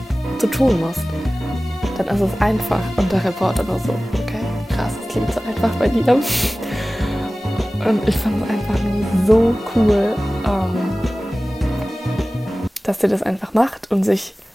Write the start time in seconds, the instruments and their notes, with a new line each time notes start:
0.10 fingered electric bass B1, string section D#4 D#5, muted clean electric guitar stroke, kick, closed hi-hat
0.24 clean electric guitar F#3 C#4 D#4 B4
0.38 clean electric guitar F#3 C#4 D#4 A#4, open hi-hat
0.54 fingered electric bass B1, muted clean electric guitar stroke
0.68 clean electric guitar F#3 C#4 D#4 A#4, kick, snare, closed hi-hat
0.83 muted clean electric guitar stroke, muted conga
0.96 fingered electric bass D#2, muted clean electric guitar stroke, open hi-hat, low conga
1.12 clean electric guitar F#3 C#4 D#4 A#4, snare
1.25 fingered electric bass B1, string section F#4 F#5, muted clean electric guitar stroke, kick, closed hi-hat, muted conga, high conga
1.40 clean electric guitar F#3 C#4 D#4 A#4, muted conga
1.53 fingered electric bass D#2, muted clean electric guitar stroke, open hi-hat, high conga
1.70 muted clean electric guitar stroke
1.82 clean electric guitar F#3 C#4 D#4 B4, kick, snare, closed hi-hat, muted conga, high conga
1.97 muted clean electric guitar stroke, muted conga
2.11 fingered electric bass A#1, string section F4 F5, muted clean electric guitar stroke, open hi-hat, high conga, low conga
2.26 clean electric guitar G#3 D4 F4 A#4
2.40 fingered electric bass A#1, muted clean electric guitar stroke, kick, closed hi-hat, muted conga
2.56 clean electric guitar G#3 D4 F4 A#4, muted conga
2.68 fingered electric bass A#1, clean electric guitar G#3 D4 F4 A#4, open hi-hat
2.85 muted clean electric guitar stroke, high conga
2.98 clean electric guitar G#3 D4 F4 A#4, muted fingered electric bass stroke, kick, snare, closed hi-hat
3.13 fingered electric bass A#2, muted clean electric guitar stroke, muted conga
3.27 muted clean electric guitar stroke, open hi-hat, low conga
3.42 fingered electric bass A#2, clean electric guitar G#3 D4 F4 A#4
3.55 muted clean electric guitar stroke, kick, closed hi-hat, muted conga, high conga
3.71 fingered electric bass A#1, muted clean electric guitar stroke, muted conga
3.84 fingered electric bass A#2, clean electric guitar G#3 D4 F4 A#4, open hi-hat, high conga
3.99 clean electric guitar G#3 D4 F4 A#4
4.12 fingered electric bass A#1, string section D4 D5, kick, snare, closed hi-hat, high conga
4.29 muted clean electric guitar stroke, muted conga
4.41 fingered electric bass A1, clean electric guitar G#3 D4 F4 A#4, open hi-hat, high conga, low conga
4.57 muted clean electric guitar stroke
4.69 fingered electric bass A#1, clean electric guitar G#3 C#4 F4 A#4, tonewheel organ G#3 A#3 C#4, string section F4 F5, kick, closed hi-hat, muted conga, low conga
4.86 muted conga
4.98 muted clean electric guitar stroke, open hi-hat
5.14 fingered electric bass A#1, clean electric guitar G#3 C#4 F4 C#5, closed hi-hat
5.28 muted clean electric guitar stroke, kick, snare, closed hi-hat, muted conga
5.44 muted clean electric guitar stroke, muted conga
5.57 fingered electric bass F2, clean electric guitar G#3 C#4 F4 A#4, open hi-hat, low conga
5.72 clean electric guitar G#3 C#4 F4 A#4, closed hi-hat
5.85 muted clean electric guitar stroke, kick, closed hi-hat, high conga
6.01 fingered electric bass A#2, muted clean electric guitar stroke, muted conga
6.14 clean electric guitar G#3 C#4 F4 A#4, open hi-hat, high conga
6.29 fingered electric bass A#1, muted clean electric guitar stroke, closed hi-hat
6.42 muted clean electric guitar stroke, kick, snare, closed hi-hat, muted conga, high conga
6.59 clean electric guitar G#3 C#4 F4 A#4, muted conga
6.71 fingered electric bass G#1, tonewheel organ F#3, string section F#4 F#5, muted clean electric guitar stroke, open hi-hat, high conga, low conga
6.86 muted clean electric guitar stroke, closed hi-hat
6.99 fingered electric bass G#1, clean electric guitar G#3 C#4 F#4 A#4, kick, closed hi-hat, muted conga, low conga
7.28 muted clean electric guitar stroke, open hi-hat
7.44 fingered electric bass G#2, clean electric guitar G#3 C#4 F#4 A#4, closed hi-hat
7.57 muted clean electric guitar stroke, kick, snare, closed hi-hat, muted conga
7.74 fingered electric bass G#2, muted clean electric guitar stroke, muted conga
7.86 clean electric guitar G#3 C#4 F#4 A#4, open hi-hat, low conga
8.01 fingered electric bass C#2, clean electric guitar G#3 C#4 F#4 A#4, snare, closed hi-hat
8.14 string section G#4 G#5, muted clean electric guitar stroke, kick, closed hi-hat, high conga
8.29 fingered electric bass F#1, clean electric guitar G#3 C#4 F#4 A#4
8.43 clean electric guitar G#3 C#4 F#4 A#4, open hi-hat, high conga
8.58 fingered electric bass G#1, muted clean electric guitar stroke, closed hi-hat
8.72 fingered electric bass A#1, muted clean electric guitar stroke, kick, snare, closed hi-hat, high conga
8.88 muted clean electric guitar stroke
9.02 fingered electric bass F1, clean electric guitar G#3 C#4 F#4 A#4, open hi-hat, high conga, low conga
9.17 muted clean electric guitar stroke, closed hi-hat
9.30 fingered electric bass F#1, clean electric guitar G#3 C#4 E4 A#4, tonewheel organ E4 G#4 A#4, string section F#4 F#5, kick, closed hi-hat, muted conga, low conga
9.46 muted conga
9.59 muted clean electric guitar stroke, open hi-hat
9.75 fingered electric bass F#1, clean electric guitar G#3 C#4 E4 C#5, closed hi-hat
9.88 muted clean electric guitar stroke, kick, snare, closed hi-hat, muted conga
10.04 muted clean electric guitar stroke, muted conga
10.17 fingered electric bass C#2, clean electric guitar G#3 C#4 E4 A#4, open hi-hat, low conga
10.33 clean electric guitar G#3 C#4 E4 A#4, closed hi-hat
10.46 muted fingered electric bass stroke, muted clean electric guitar stroke, kick, closed hi-hat, high conga
10.61 fingered electric bass F#2, muted clean electric guitar stroke
10.74 clean electric guitar G#3 C#4 E4 A#4, string section E4 E5, open hi-hat, high conga
10.90 fingered electric bass G#1, muted clean electric guitar stroke, closed hi-hat
11.03 muted clean electric guitar stroke, kick, snare, closed hi-hat, high conga
11.19 clean electric guitar G#3 C#4 E4 A#4
11.31 fingered electric bass B1, tonewheel organ A#3 B3 D#4, string section D#4 D#5, muted clean electric guitar stroke, open hi-hat, high conga, low conga
11.48 muted clean electric guitar stroke, closed hi-hat
11.61 fingered electric bass B1, clean electric guitar F#3 C#4 D#4 A#4, kick, closed hi-hat, low conga
11.77 muted conga
11.88 muted clean electric guitar stroke, open hi-hat
12.04 fingered electric bass B2, clean electric guitar F#3 C#4 D#4 A#4, closed hi-hat
12.18 muted clean electric guitar stroke, kick, snare, closed hi-hat, muted conga
12.33 fingered electric bass B2, muted clean electric guitar stroke, muted conga
12.46 clean electric guitar F#3 C#4 D#4 A#4, open hi-hat, low conga
12.62 fingered electric bass F#2, clean electric guitar F#3 C#4 D#4 A#4, snare, closed hi-hat